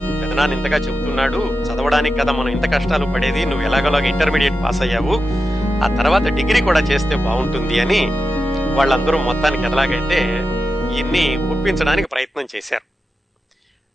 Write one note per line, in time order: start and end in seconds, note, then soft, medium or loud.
0.00 0.09 D#3 medium
0.00 0.11 F#3 medium
0.00 0.11 A#3 medium
0.00 0.11 C#4 medium
0.00 2.49 A#4 medium
0.00 2.50 D#5 medium
0.09 2.51 D#1 medium
0.09 0.38 D#3 medium
0.39 0.69 F#3 medium
0.70 0.88 A#3 medium
1.01 1.30 B3 medium
1.32 1.61 A#3 medium
1.62 1.91 B3 medium
1.92 2.22 A#3 medium
2.23 2.52 B3 medium
2.54 4.96 F#1 medium
2.54 2.83 F3 medium
2.54 4.97 C#4 medium
2.54 4.96 A#4 medium
2.54 4.97 F5 medium
2.84 3.14 F#3 medium
3.15 3.33 A#3 medium
3.46 3.75 C#4 medium
3.76 3.94 F3 medium
4.07 4.36 F#3 medium
4.38 4.67 F3 medium
4.69 4.98 F#3 medium
4.99 7.41 G#1 medium
4.99 5.28 D#3 medium
4.99 7.42 B3 medium
4.99 7.42 G#4 medium
4.99 12.04 D#5 medium
5.30 5.59 F#3 medium
5.61 5.78 G#3 medium
5.91 6.20 B3 medium
6.22 6.39 D#3 medium
6.52 6.81 F#3 medium
6.83 7.12 D#3 medium
7.14 7.42 F#3 medium
7.43 9.86 D#1 medium
7.43 7.73 D#3 medium
7.43 12.04 F#3 medium
7.43 9.86 C#4 medium
7.43 12.04 A#4 medium
7.75 8.04 F#3 medium
8.05 8.22 A#3 medium
8.35 8.64 C#4 medium
8.66 8.84 D#3 medium
8.97 9.26 F#3 medium
9.27 9.57 D#3 medium
9.58 9.87 F#3 medium
9.89 12.04 D#1 medium
9.89 10.18 D#3 medium
10.19 10.48 F#3 medium
10.50 10.67 A#3 medium
10.81 11.10 B3 medium
11.12 11.29 D#3 medium
11.42 11.71 F#3 medium
11.73 12.02 D#3 medium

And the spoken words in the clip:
పెదనాన్న ఇంతగా చెబుతున్నాడు చదవడానికి కదా మనం ఇంత కష్టాలు పడేది నువ్వు ఎలాగోలాగా ఇంటర్మీడియట్ పాస్ అయ్యావు ఆ తర్వాత డిగ్రీ కూడా చేస్తే బాగుంటుంది అని వాళ్ళందరూ మొత్తానికి ఎలాగైతే ఈయన్ని ఒప్పించడానికి ప్రయత్నం చేశారు.